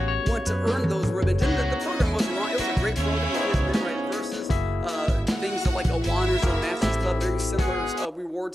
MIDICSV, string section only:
0, 0, Header, 1, 2, 480
1, 0, Start_track
1, 0, Tempo, 771208
1, 885, Time_signature, 4, 2, 24, 8
1, 5012, End_track
2, 0, Start_track
2, 0, Title_t, "String section"
2, 0, Program_c, 0, 48
2, 1123, Note_on_c, 0, 63, 92
2, 1125, Note_on_c, 0, 75, 106
2, 1316, Note_off_c, 0, 63, 0
2, 1317, Note_off_c, 0, 75, 0
2, 1360, Note_on_c, 0, 76, 127
2, 1364, Note_on_c, 0, 64, 113
2, 1818, Note_off_c, 0, 76, 0
2, 1819, Note_off_c, 0, 64, 0
2, 1842, Note_on_c, 0, 61, 127
2, 1843, Note_on_c, 0, 73, 127
2, 2538, Note_off_c, 0, 61, 0
2, 2539, Note_off_c, 0, 73, 0
2, 3045, Note_on_c, 0, 64, 89
2, 3046, Note_on_c, 0, 76, 105
2, 3237, Note_off_c, 0, 64, 0
2, 3238, Note_off_c, 0, 76, 0
2, 3284, Note_on_c, 0, 66, 120
2, 3285, Note_on_c, 0, 78, 127
2, 3739, Note_off_c, 0, 66, 0
2, 3740, Note_off_c, 0, 78, 0
2, 3760, Note_on_c, 0, 76, 127
2, 3761, Note_on_c, 0, 64, 119
2, 4458, Note_off_c, 0, 64, 0
2, 4458, Note_off_c, 0, 76, 0
2, 4969, Note_on_c, 0, 64, 98
2, 4970, Note_on_c, 0, 76, 107
2, 5012, Note_off_c, 0, 64, 0
2, 5012, Note_off_c, 0, 76, 0
2, 5012, End_track
0, 0, End_of_file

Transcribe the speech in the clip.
want to earn those ribbons. And the, the, program wasn't wrong. It was a great program. The kids memorized verses, uh, things like Awanas or Masters Club, very similar uh, reward